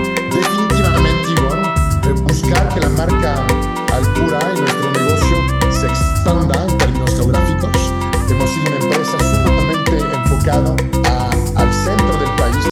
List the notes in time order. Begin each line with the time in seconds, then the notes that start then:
Already playing: F3 G3 C4 F4 G4 C5, impact
0.04 shaker
0.17 finger snap, cross-stick, shaker
0.31 F3 G3 C4 G4 C5, high agogo, shaker
0.44 D5, clap, low woodblock, shaker
0.58 high agogo, shaker
0.70 C2 E3 G3 C4 E4 G4 E5, finger snap, cross-stick, open hi-hat, shaker
0.84 mid tom, shaker
0.97 E3 G3 C4 G4 C5, kick, high agogo, shaker
1.10 shaker
1.23 D5, shaker
1.37 E3 G3 C4 G4, finger snap, kick, cross-stick, high agogo, shaker
1.50 E5, shaker
1.64 high agogo, shaker
1.76 D2, kick, open hi-hat, shaker
1.90 mid tom, shaker
2.03 C2 E3 G3 C4 G4, high agogo, shaker
2.16 shaker
2.29 finger snap, cross-stick, shaker
2.43 C2 E3 G3 C4 G4, high agogo, shaker
2.56 finger snap, kick, cross-stick, clap, low woodblock, shaker
2.70 G1, high agogo, shaker
2.82 G1 F3 B3 D4 F4 G4 A4 B4, finger snap, kick, cross-stick, open hi-hat, shaker
2.96 mid tom, shaker
3.09 F3 B3 D4 G4 A4, kick, high agogo, shaker
3.22 shaker
3.36 G4, shaker
3.49 F3 B3 D4 G4, finger snap, kick, cross-stick, high agogo, shaker
3.62 shaker
3.76 high agogo, shaker
3.88 G1, finger snap, kick, cross-stick, open hi-hat, shaker
4.03 B4, mid tom, shaker
4.15 F3 B3 D4 G4, high agogo, shaker
4.29 shaker
4.41 finger snap, cross-stick, shaker
4.56 F3 B3 D4 G4 B4, high agogo, shaker
4.68 D5, clap, low woodblock, shaker
4.82 high agogo, shaker
4.95 F3 B3 D4 G4 E5, finger snap, cross-stick, open hi-hat, shaker
5.08 mid tom, shaker
5.21 C2 G3 C4 E4 C5, kick, high agogo, shaker
5.35 shaker
5.48 D5, shaker
5.61 G3 C4 E4 C5, finger snap, kick, cross-stick, high agogo, shaker
5.75 E5, shaker
5.89 high agogo, shaker
6.01 D2, kick, open hi-hat, shaker
6.15 mid tom, shaker
6.27 E2 G3 C4 E4 C5, kick, high agogo, shaker
6.41 shaker
6.54 finger snap, cross-stick, shaker
6.68 C2 G3 C4 E4 C5, high agogo, shaker
6.80 finger snap, kick, cross-stick, clap, low woodblock, shaker
6.95 C2, high agogo, shaker
7.07 G3 C4 E4 C5, finger snap, kick, cross-stick, open hi-hat, shaker
7.21 C2, mid tom, shaker
7.34 F1 G3 C4 F4 A4 C5, kick, high agogo, shaker
7.47 shaker
7.61 G4, shaker
7.74 G3 C4 F4 C5, finger snap, kick, cross-stick, high agogo, shaker
7.87 shaker
8.01 high agogo, shaker
8.13 G1, finger snap, kick, cross-stick, open hi-hat, shaker
8.21 D5
8.28 C5, mid tom, shaker
8.40 G3 C4 F4 C5, high agogo, shaker
8.54 shaker
8.66 finger snap, cross-stick, shaker
8.80 G3 C4 F4 C5, high agogo, shaker
8.93 D5, clap, low woodblock, shaker
9.07 high agogo, shaker
9.19 C2 G3 C4 E4 C5 E5, finger snap, cross-stick, open hi-hat, shaker
9.34 mid tom, shaker
9.46 G3 C4 E4 C5, kick, high agogo, shaker
9.60 shaker
9.73 D5, shaker
9.86 G3 C4 E4 C5, finger snap, kick, cross-stick, high agogo, shaker
9.99 E5, shaker
10.13 high agogo, shaker
10.26 D2, kick, open hi-hat, shaker
10.40 mid tom, shaker
10.52 C2 G3 C4 E4 C5, high agogo, shaker
10.66 shaker
10.78 finger snap, cross-stick, shaker
10.93 C2 G3 C4 E4 C5, high agogo, shaker
11.05 finger snap, kick, cross-stick, clap, low woodblock, shaker
11.19 G1, high agogo, shaker
11.32 G1 G3 D4 F4 A4 B4, finger snap, kick, cross-stick, open hi-hat, shaker
11.46 mid tom, shaker
11.58 G3 D4 F4 A4 B4, kick, high agogo, shaker
11.72 shaker
11.85 G4, shaker
11.99 G3 D4 F4 B4, finger snap, kick, cross-stick, high agogo, shaker
12.12 shaker
12.26 high agogo, shaker
12.38 B1, finger snap, kick, cross-stick, open hi-hat, shaker
12.52 B4, mid tom, shaker
12.65 G3 D4 F4 B4, high agogo, shaker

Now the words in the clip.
Definitivamente, Ivonne, buscar que la marca Alpura y nuestro negocio se expanda en términos geográficos. Hemos sido una empresa sumamente enfocada al centro del país.